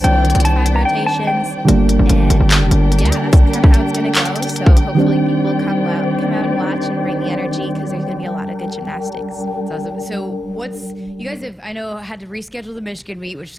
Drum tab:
HH |x-----------x--x--x--x--x-----------x-----------------------------------------------------------|x-----------x-----------x-----------x-----------x-----------x-----------x---x---x---x-----------|x-----------x-----------x-----------x-----------x-----x-----x---x---x---x-----------x-----------|------------------------------------------------------------------------------------------------|
CP |------------------------------------------------------------------------------------------------|------------------------------------------------x-----------------------------------------------|------------------------------------------------x-----------------------------------------------|------------------------------------------------------------------------------------------------|
BD |------------------------------------------------------------------------------------------------|------------------------------------------------------------------------------------------------|o-----------------o-----------------------------------------------------------o-----------------|------------------------------------------------------------------------------------------------|

HH |------------------------------------------------------------------------------------------------|------------------------------------------------------------------------------------------------|------------------------------------------------------------------------------------------------|
CP |------------------------------------------------------------------------------------------------|------------------------------------------------------------------------------------------------|------------------------------------------------------------------------------------------------|
BD |------------------------------------------------------------------------------------------------|------------------------------------------------------------------------------------------------|------------------------------------------------------------------------------------------------|